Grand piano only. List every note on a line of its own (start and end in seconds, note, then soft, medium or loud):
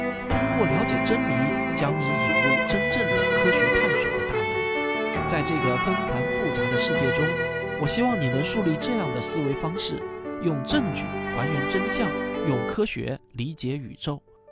0.00 0.25 G1 medium
0.00 0.26 G2 medium
0.00 0.33 E3 medium
0.00 0.33 G3 medium
0.00 0.10 B3 medium
0.00 0.33 E4 medium
0.10 0.30 B3 medium
0.30 2.66 A1 medium
0.30 2.67 A2 medium
0.50 0.82 E3 medium
0.69 1.02 G3 medium
0.89 1.22 A3 medium
1.09 1.41 E4 medium
1.29 1.61 A3 medium
1.49 1.81 G3 medium
1.69 2.01 E3 medium
1.88 2.20 G3 medium
2.09 2.41 A3 medium
2.29 2.62 E4 medium
2.49 2.70 A3 medium
2.70 5.13 D2 medium
2.90 3.24 A2 medium
3.11 3.44 F#3 medium
3.32 3.65 A3 medium
3.52 3.85 D4 medium
3.72 4.05 F#4 medium
3.93 4.26 A4 medium
4.13 4.46 F#4 medium
4.33 4.66 A4 medium
4.55 4.88 F#4 medium
4.75 5.09 D4 medium
4.95 5.16 A3 medium
5.15 6.90 D#1 medium
5.15 6.91 D#2 medium
5.37 5.76 D#3 medium
5.61 5.99 F#3 medium
5.85 6.22 A3 medium
6.09 6.44 B3 medium
6.31 6.65 F#4 medium
6.53 6.87 B3 medium
6.75 6.96 A3 medium
6.94 7.83 E2 medium
7.17 7.54 B2 soft
7.40 7.77 E3 medium
7.61 7.86 G3 medium
7.84 10.64 D2 medium
8.08 8.47 A2 soft
8.32 8.71 F#3 medium
8.57 8.95 A3 soft
8.81 9.19 D4 medium
9.05 9.43 F#4 medium
9.28 9.67 A4 soft
9.52 9.90 F#4 soft
9.76 10.14 A4 medium
10.01 10.38 F#4 soft
10.25 10.61 D4 medium
10.48 10.70 A3 soft
10.70 12.76 G1 medium
10.70 12.76 G2 medium
10.92 11.25 D3 soft
11.12 11.46 G3 soft
11.34 11.66 B3 soft
11.54 11.86 D4 soft
11.74 12.06 B3 medium
11.94 12.26 D4 soft
12.14 12.45 B3 medium
12.34 12.65 D4 medium
12.53 12.76 G3 soft